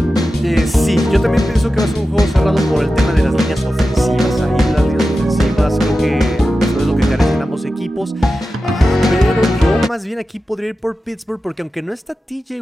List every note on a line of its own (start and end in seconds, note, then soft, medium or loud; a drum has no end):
0.00 0.28 E2 medium
0.00 0.15 A#3 medium
0.00 0.24 A#3 medium
0.00 0.15 D4 medium
0.00 0.24 D4 medium
0.00 0.13 F4 medium
0.00 0.24 F4 medium
0.00 0.17 G4 medium
0.00 0.25 C5 medium
0.15 0.70 A#3 medium
0.15 0.70 D4 medium
0.15 0.58 F4 medium
0.15 snare loud
0.15 closed hi-hat medium
0.34 0.68 D2 medium
0.34 closed hi-hat medium
0.57 0.65 E4 medium
0.57 kick medium
0.57 snare loud
0.57 closed hi-hat medium
0.74 1.09 D#2 medium
0.74 1.33 D#3 medium
0.74 0.98 A#3 medium
0.74 0.97 A#3 medium
0.74 0.99 D#4 medium
0.74 0.98 D#4 medium
0.74 0.99 G4 medium
0.74 1.51 G4 medium
0.74 0.99 A#4 medium
0.74 kick loud
0.74 closed hi-hat medium
0.97 1.22 G3 medium
0.97 1.23 A#3 soft
0.97 1.23 D#4 medium
0.97 snare medium
0.97 closed hi-hat medium
1.05 1.20 A#3 medium
1.05 1.20 D#4 medium
1.05 1.20 G4 medium
1.05 1.20 A#4 medium
1.15 1.49 A#1 medium
1.15 kick medium
1.15 closed hi-hat medium
1.25 1.85 A#3 medium
1.25 1.85 D#4 medium
1.25 1.86 G4 medium
1.25 1.86 C#5 medium
1.37 kick medium
1.37 snare loud
1.37 closed hi-hat medium
1.55 1.90 C#2 medium
1.55 kick loud
1.55 closed hi-hat medium
1.77 1.94 G3 soft
1.77 1.94 A#3 soft
1.77 1.94 D#4 soft
1.77 snare loud
1.77 closed hi-hat medium
1.95 2.30 D#2 medium
1.95 closed hi-hat medium
2.18 kick medium
2.18 snare loud
2.18 closed hi-hat medium
2.35 2.70 D#2 medium
2.35 2.94 D#3 medium
2.35 2.64 G3 medium
2.35 2.60 A#3 medium
2.35 2.64 A#3 soft
2.35 2.60 D#4 medium
2.35 2.58 D#4 medium
2.35 2.60 G4 medium
2.35 2.60 A#4 medium
2.35 kick loud
2.35 closed hi-hat medium
2.57 3.15 D#4 medium
2.57 3.15 G4 medium
2.57 3.15 A#4 medium
2.57 snare medium
2.57 clap medium
2.57 closed hi-hat medium
2.67 2.81 A#3 medium
2.67 2.82 D#4 medium
2.67 2.82 G4 medium
2.67 2.82 A#4 medium
2.76 2.95 A#1 medium
2.76 closed hi-hat medium
2.87 3.47 A#3 medium
2.87 3.47 D#4 medium
2.87 3.47 G4 medium
2.87 2.93 A4 medium
2.93 3.50 A#4 medium
2.98 3.14 C#2 medium
2.98 kick medium
2.98 snare loud
2.98 clap medium
2.98 closed hi-hat medium
3.16 3.51 D#2 medium
3.16 3.36 G3 soft
3.16 3.36 A#3 soft
3.16 3.36 D#4 medium
3.16 3.56 G4 medium
3.16 3.56 A#4 medium
3.16 3.54 C#5 loud
3.16 kick loud
3.16 closed hi-hat medium
3.38 snare loud
3.38 clap medium
3.38 closed hi-hat medium
3.56 3.91 C2 medium
3.56 3.94 G4 medium
3.56 3.94 A#4 medium
3.56 3.95 D#5 medium
3.56 closed hi-hat medium
3.79 kick medium
3.79 snare loud
3.79 clap medium
3.79 closed hi-hat medium
3.96 4.31 B1 medium
3.96 4.56 B2 medium
3.96 4.73 F#3 medium
3.96 4.21 B3 medium
3.96 4.74 B3 soft
3.96 4.74 D#4 medium
3.96 4.22 D#4 medium
3.96 4.19 F#4 medium
3.96 4.22 F#4 medium
3.96 4.57 B4 medium
3.96 4.22 B4 medium
3.96 4.18 D#5 loud
3.96 kick loud
3.96 closed hi-hat medium
4.19 4.74 F#4 medium
4.19 4.61 C#5 medium
4.19 snare loud
4.19 clap medium
4.19 closed hi-hat medium
4.28 4.42 B3 medium
4.28 4.42 D#4 medium
4.28 4.43 F#4 medium
4.28 4.43 B4 medium
4.37 4.71 F#1 medium
4.37 closed hi-hat medium
4.48 4.77 B3 medium
4.48 4.76 D#4 medium
4.48 4.78 F#4 medium
4.48 4.78 C#5 medium
4.59 4.76 B4 medium
4.59 kick medium
4.59 snare loud
4.59 clap medium
4.59 closed hi-hat medium
4.77 5.12 D#2 medium
4.77 5.37 D#3 medium
4.77 5.54 G3 medium
4.77 5.54 A#3 soft
4.77 5.44 C#4 medium
4.77 5.55 C#4 medium
4.77 5.44 D#4 medium
4.77 5.54 G4 medium
4.77 5.44 G4 medium
4.77 5.15 A#4 loud
4.77 5.44 A#4 medium
4.77 kick medium
4.77 closed hi-hat medium
4.99 snare loud
4.99 clap medium
4.99 closed hi-hat medium
5.17 5.52 A#1 medium
5.17 5.39 C#5 medium
5.17 closed hi-hat medium
5.40 5.80 G#4 medium
5.40 5.80 B4 medium
5.40 5.78 D#5 medium
5.40 kick medium
5.40 snare loud
5.40 clap medium
5.40 closed hi-hat medium
5.58 5.93 G#1 medium
5.58 6.17 G#2 medium
5.58 5.86 G#3 medium
5.58 5.82 B3 medium
5.58 5.87 B3 soft
5.58 5.82 D#4 medium
5.58 5.80 D#4 medium
5.58 5.83 G#4 medium
5.58 5.83 B4 medium
5.58 kick loud
5.58 closed hi-hat medium
5.81 6.35 D#4 medium
5.81 6.35 G#4 medium
5.81 6.21 B4 loud
5.81 snare medium
5.81 clap medium
5.81 closed hi-hat medium
5.89 6.04 B3 medium
5.89 6.04 D#4 medium
5.89 6.04 G#4 medium
5.89 6.04 B4 medium
5.99 6.33 D#2 loud
5.99 closed hi-hat medium
6.10 6.39 B3 medium
6.10 6.39 D#4 medium
6.10 6.38 G#4 medium
6.10 6.40 B4 medium
6.21 6.40 B4 medium
6.21 kick medium
6.21 snare loud
6.21 clap medium
6.21 closed hi-hat medium
6.38 6.74 A#1 medium
6.38 6.98 A#2 medium
6.38 7.16 G#3 medium
6.38 7.16 C4 medium
6.38 7.05 D4 medium
6.38 7.16 D4 medium
6.38 7.05 F4 medium
6.38 7.16 F4 medium
6.38 7.06 G#4 medium
6.38 7.23 G#4 medium
6.38 6.45 A4 medium
6.38 kick loud
6.38 closed hi-hat medium
6.45 7.08 A#4 medium
6.61 snare loud
6.61 clap medium
6.61 closed hi-hat medium
6.79 7.20 G#1 medium
6.79 closed hi-hat medium
7.02 kick medium
7.02 snare loud
7.02 clap medium
7.02 closed hi-hat medium
7.19 7.35 D#2 loud
7.19 7.35 D#3 loud
7.19 7.79 G3 medium
7.19 7.35 A#3 loud
7.19 7.97 A#3 medium
7.19 7.35 D#4 loud
7.19 7.97 D#4 medium
7.19 7.35 G4 loud
7.19 7.97 G4 medium
7.19 7.36 A#4 loud
7.19 kick loud
7.19 snare loud
7.19 crash medium
8.00 8.28 F3 medium
8.00 8.29 B3 soft
8.00 8.29 D#4 medium
8.23 8.35 C#2 medium
8.23 8.35 F5 medium
8.23 8.35 G#5 medium
8.23 kick medium
8.23 snare medium
8.23 crash medium
8.41 snare medium
8.54 mid tom medium
8.63 8.80 F4 medium
8.68 floor tom medium
8.80 9.15 F#1 loud
8.80 9.42 A#3 medium
8.80 9.58 A#3 medium
8.80 9.43 C#4 medium
8.80 9.58 C#4 medium
8.80 9.43 E4 medium
8.80 9.61 F#4 loud
8.80 9.43 F#4 medium
8.80 8.87 A4 medium
8.80 9.89 C#5 medium
8.80 9.61 F#5 medium
8.80 9.89 A#5 medium
8.80 9.61 E6 medium
8.80 kick loud
8.80 crash loud
8.87 9.46 A#4 medium
9.03 snare loud
9.03 clap medium
9.03 ride medium
9.21 9.55 A#1 loud
9.21 kick medium
9.21 ride medium
9.43 snare loud
9.43 clap loud
9.43 ride medium
9.60 9.89 D#2 medium
9.60 9.89 D#3 medium
9.60 9.89 A#3 medium
9.60 9.89 C#4 medium
9.60 9.89 D#4 medium
9.60 9.89 G4 medium
9.60 9.84 G4 medium
9.60 9.89 A#4 medium
9.60 9.89 G5 medium
9.60 9.89 D#6 medium
9.60 kick loud
9.60 ride medium
9.83 9.89 A#4 loud
9.83 snare loud
9.83 clap medium
9.83 ride medium